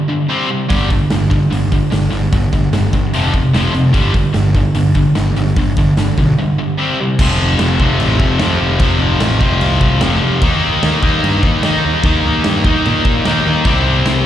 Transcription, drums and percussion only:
0.70 kick, open hi-hat
0.90 kick, open hi-hat
1.10 snare, open hi-hat
1.31 kick, open hi-hat
1.52 open hi-hat
1.72 kick, open hi-hat
1.92 snare, open hi-hat
2.13 open hi-hat
2.33 kick, open hi-hat
2.53 kick, open hi-hat
2.73 snare, open hi-hat
2.93 kick, open hi-hat
3.13 open hi-hat
3.34 kick, open hi-hat
3.54 snare, open hi-hat
3.74 open hi-hat
3.94 kick, open hi-hat
4.14 kick, open hi-hat
4.34 snare, open hi-hat
4.54 kick, open hi-hat
4.75 open hi-hat
4.95 kick, open hi-hat
5.15 snare, open hi-hat
5.36 open hi-hat
5.47 snare
5.56 kick, open hi-hat
5.77 kick, open hi-hat
5.97 snare, open hi-hat
6.17 kick, open hi-hat
7.19 kick, crash
7.59 snare, crash
7.80 kick
8.00 crash
8.20 kick
8.39 snare, crash
8.79 kick, crash
9.20 snare, crash
9.41 kick
9.61 crash
9.81 kick
10.01 snare, crash
10.42 kick, crash
10.83 snare, crash
11.03 kick
11.24 crash
11.43 kick
11.63 snare, crash
12.03 kick, crash
12.44 snare, crash
12.64 kick
12.85 crash
13.05 kick
13.25 snare, crash
13.65 kick, crash
14.06 snare, crash

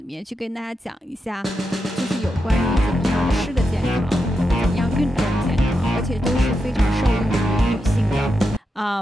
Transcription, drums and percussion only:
1.44 snare
1.59 snare
1.72 snare
1.85 snare
1.98 snare
2.11 snare
2.24 mid tom
2.36 mid tom
2.50 kick, open hi-hat
2.77 kick, open hi-hat
3.04 snare, open hi-hat
3.30 kick, open hi-hat
3.57 kick, open hi-hat
3.85 open hi-hat
4.11 snare, open hi-hat
4.36 open hi-hat
4.50 kick
4.64 kick, open hi-hat
4.91 open hi-hat
5.18 snare, open hi-hat
5.44 open hi-hat
5.58 kick
5.72 open hi-hat
5.98 open hi-hat
6.25 snare, open hi-hat
6.39 kick
6.53 open hi-hat
6.79 kick, open hi-hat
7.06 kick, open hi-hat
7.33 snare, open hi-hat
7.59 kick, open hi-hat
7.85 kick, open hi-hat
8.13 open hi-hat
8.40 snare, open hi-hat

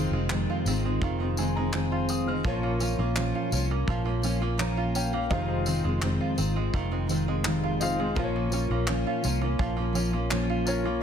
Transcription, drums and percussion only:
0.30 clap
0.66 tambourine
1.02 kick
1.37 tambourine
1.73 clap
2.09 tambourine
2.45 kick
2.80 tambourine
3.16 clap
3.52 tambourine
3.88 kick
4.23 tambourine
4.60 clap
4.95 tambourine
5.31 kick
5.66 tambourine
6.02 clap
6.38 tambourine
6.74 kick
7.09 tambourine
7.45 clap
7.81 tambourine
8.16 kick
8.52 tambourine
8.87 clap
9.24 tambourine
9.59 kick
9.95 tambourine
10.31 clap
10.67 tambourine

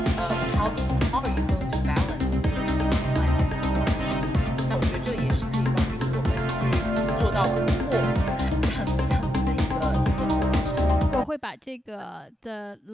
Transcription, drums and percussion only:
0.06 kick, snare, closed hi-hat
0.18 cross-stick, closed hi-hat
0.30 open hi-hat
0.42 closed hi-hat, mid tom
0.53 kick, closed hi-hat, shaker
0.66 cross-stick, closed hi-hat, shaker
0.77 open hi-hat, shaker
0.89 closed hi-hat, mid tom, shaker
1.01 kick, cross-stick, snare, closed hi-hat, shaker
1.13 closed hi-hat, shaker
1.25 open hi-hat, shaker
1.36 cross-stick, closed hi-hat, shaker
1.49 kick, closed hi-hat, shaker
1.60 closed hi-hat, mid tom, shaker
1.73 cross-stick, open hi-hat, shaker
1.85 closed hi-hat, shaker
1.96 kick, snare, closed hi-hat, shaker
2.08 cross-stick, closed hi-hat, shaker
2.20 open hi-hat, shaker
2.32 closed hi-hat, mid tom, shaker
2.44 kick, cross-stick, closed hi-hat, shaker
2.56 closed hi-hat, shaker
2.68 open hi-hat, shaker
2.80 cross-stick, closed hi-hat, shaker
2.92 kick, snare, closed hi-hat, shaker
3.03 closed hi-hat, mid tom, shaker
3.16 cross-stick, open hi-hat, shaker
3.28 closed hi-hat, shaker
3.39 kick, closed hi-hat, shaker
3.51 cross-stick, closed hi-hat, shaker
3.63 open hi-hat, shaker
3.75 closed hi-hat, mid tom, shaker
3.87 kick, cross-stick, snare, closed hi-hat, shaker
3.99 closed hi-hat, shaker
4.10 open hi-hat, shaker
4.23 cross-stick, closed hi-hat, shaker
4.35 kick, closed hi-hat, shaker
4.46 closed hi-hat, mid tom, shaker
4.58 cross-stick, open hi-hat, shaker
4.70 closed hi-hat, shaker
4.82 kick, snare, closed hi-hat, shaker
4.94 cross-stick, closed hi-hat, shaker
5.06 open hi-hat, shaker
5.18 closed hi-hat, mid tom, shaker
5.30 kick, cross-stick, closed hi-hat, shaker
5.42 closed hi-hat, shaker
5.53 open hi-hat, shaker
5.66 cross-stick, closed hi-hat, shaker
5.77 kick, snare, closed hi-hat, shaker
5.89 closed hi-hat, mid tom, shaker
6.01 cross-stick, open hi-hat, shaker
6.13 closed hi-hat, shaker
6.25 kick, closed hi-hat, shaker
6.37 cross-stick, closed hi-hat, shaker
6.49 open hi-hat, shaker
6.61 closed hi-hat, mid tom, shaker
6.73 kick, cross-stick, snare, closed hi-hat, shaker
6.85 closed hi-hat, shaker
6.96 open hi-hat, shaker
7.08 cross-stick, closed hi-hat, shaker
7.20 kick, closed hi-hat, shaker
7.32 closed hi-hat, mid tom, shaker
7.44 cross-stick, open hi-hat, shaker
7.56 closed hi-hat, shaker
7.68 kick, snare, closed hi-hat, shaker
7.80 cross-stick, closed hi-hat, shaker
7.92 open hi-hat, shaker
8.04 closed hi-hat, mid tom, shaker
8.15 kick, closed hi-hat, shaker
8.28 cross-stick, closed hi-hat, shaker
8.39 open hi-hat, shaker
8.51 closed hi-hat, mid tom, shaker
8.63 kick, cross-stick, snare, closed hi-hat, shaker
8.75 closed hi-hat, shaker
8.87 open hi-hat, shaker
8.99 cross-stick, closed hi-hat, shaker
9.11 kick, closed hi-hat, shaker
9.22 closed hi-hat, mid tom, shaker
9.34 cross-stick, open hi-hat, shaker
9.47 closed hi-hat, shaker
9.58 kick, snare, closed hi-hat, shaker
9.70 cross-stick, closed hi-hat, shaker
9.82 open hi-hat, shaker
9.94 closed hi-hat, mid tom, shaker
10.06 kick, cross-stick, closed hi-hat, shaker
10.18 closed hi-hat, shaker
10.29 open hi-hat, shaker
10.42 cross-stick, closed hi-hat, shaker
10.54 kick, snare, closed hi-hat, shaker
10.66 closed hi-hat, mid tom, shaker
10.77 cross-stick, open hi-hat, shaker
10.89 closed hi-hat, shaker
11.01 kick, closed hi-hat, shaker
11.13 cross-stick, closed hi-hat, shaker

